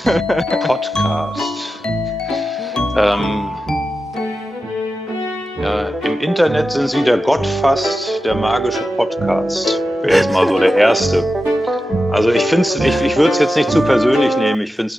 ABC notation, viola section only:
X:1
M:4/4
L:1/8
Q:1/4=133
K:D
V:1 name="Viola section"
z2 D2 z2 D2 | z2 C2 B,2 A,2 | z2 A,2 z2 A,2 | z2 D2 z2 D2 |
z2 E2 z2 E2 | z2 E2 z2 E2 | z2 D2 z2 D2 | [K:Dm] z2 D2 z2 D2 |]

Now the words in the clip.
Podcast. Ähm, ja, Im Internet sind Sie der Gott fast, der magische Podcast. Wäre jetzt mal so der erste. Also ich finde ich, ich würde es jetzt nicht zu persönlich nehmen, ich finde es